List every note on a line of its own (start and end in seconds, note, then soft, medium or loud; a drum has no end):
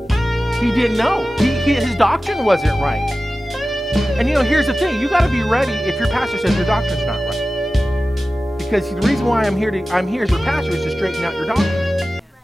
0.09 1.33 A#1 medium
0.09 5.16 C4 medium
0.09 5.16 D4 medium
0.09 5.16 F4 medium
0.09 5.16 G#4 medium
0.09 1.40 A#4 medium
0.09 kick loud
0.09 closed hi-hat medium
0.53 closed hi-hat medium
0.95 closed hi-hat medium
1.38 2.61 F1 medium
1.38 1.83 D5 medium
1.38 snare loud
1.38 closed hi-hat medium
1.80 1.95 F5 medium
1.80 closed hi-hat medium
2.23 closed hi-hat medium
2.27 3.11 G5 medium
2.65 3.89 G#1 medium
2.65 kick medium
2.65 closed hi-hat medium
3.08 3.53 F5 medium
3.08 closed hi-hat medium
3.50 4.16 D5 medium
3.50 closed hi-hat medium
3.92 5.16 C2 medium
3.92 snare loud
3.92 closed hi-hat medium
4.16 4.39 C5 medium
4.35 closed hi-hat medium
4.41 4.81 D5 medium
4.78 closed hi-hat medium
4.85 5.25 C5 medium
5.20 6.44 D2 medium
5.20 10.26 D4 medium
5.20 10.26 F4 medium
5.20 10.26 G#4 medium
5.20 10.26 C5 medium
5.20 kick loud
5.20 closed hi-hat medium
5.27 5.67 C5 medium
5.62 closed hi-hat medium
5.68 6.09 D5 medium
6.05 kick medium
6.05 closed hi-hat medium
6.11 6.51 A#4 medium
6.46 7.70 A#1 medium
6.46 snare loud
6.46 closed hi-hat medium
6.51 9.00 D5 medium
6.89 closed hi-hat medium
7.32 closed hi-hat medium
7.74 8.98 C2 medium
7.74 kick medium
7.74 closed hi-hat medium
8.17 closed hi-hat medium
8.59 closed hi-hat medium
9.02 10.25 D2 medium
9.02 snare loud
9.02 closed hi-hat medium
9.44 closed hi-hat medium
9.86 closed hi-hat medium
10.29 11.52 D#2 medium
10.29 12.19 A#3 medium
10.29 12.19 C#4 medium
10.29 12.19 F4 medium
10.29 12.19 G4 medium
10.29 11.62 A#4 medium
10.29 kick loud
10.29 closed hi-hat medium
10.71 closed hi-hat medium
11.14 closed hi-hat soft
11.56 12.19 F2 medium
11.56 12.01 C#5 medium
11.56 snare loud
11.56 closed hi-hat medium
11.98 12.19 F5 medium
11.98 closed hi-hat medium